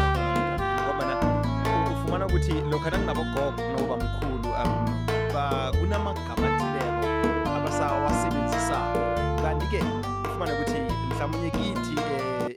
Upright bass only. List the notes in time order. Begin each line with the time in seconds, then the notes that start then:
Already playing: D2
0.57 G1
1.21 A1
2.28 D2
2.93 A#1
4.00 G1
4.64 A1
5.72 E2
6.37 D2
7.45 G1
8.08 A#1
9.16 D2
9.81 G1
10.89 A1
11.54 A#1